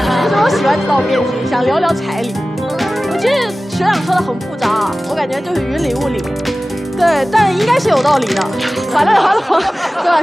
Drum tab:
HH |------------------------------------------------------------------------------------------------|x-----------x--x--x--x--x-----------x-----x-----x---x---x---x---x---x---x---x---x---o-----------|x-----------x--x--x--x--x-----------x-----------x--x--x--x--x--x--x--x--x-----------x-----------|x-----------x--x--x--x--x-----------x-----x-----x---x---x---x---x---x---x---x---x---o-----------|
CP |------------------------------------------------------------------------------------------------|------------------------------------------------x-----------------------------------------------|------------x-----------------------------------x-----------------------------------------------|------------------------------------------------x-----------------------------------------------|
SD |------------------------------------------------------------------------------------------------|------------------------------------------------o-----------------------------------------------|------------o-----------------------------------o-----------------------------------------------|------------------------------------------------o-----------------------------------------------|

HH |x-----------x---x---x---x-----------x---x---x---x---x---x---x---x---x---x---x---x---x-----------|
CP |------------x-----------------------------------x-----------------------------------------------|
SD |------------o-----------------o-----------------o-----------------------------------------------|